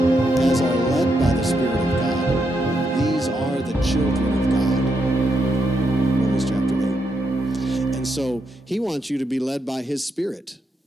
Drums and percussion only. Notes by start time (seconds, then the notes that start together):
0.18 taiko mid
0.35 taiko
1.21 taiko
1.38 taiko mid
1.74 taiko
1.92 taiko mid
2.27 taiko
3.00 taiko mid
3.74 taiko